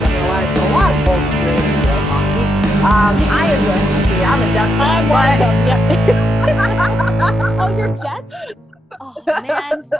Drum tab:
CC |----------------|--------------x-|----------------|----------------|
HH |o---o---o---o---|o---o-----------|----------------|----------------|
SD |----o-------o---|----o---oooooo--|----------------|----------------|
BD |o-----o-o-----o-|------o-o-----o-|----------------|----------------|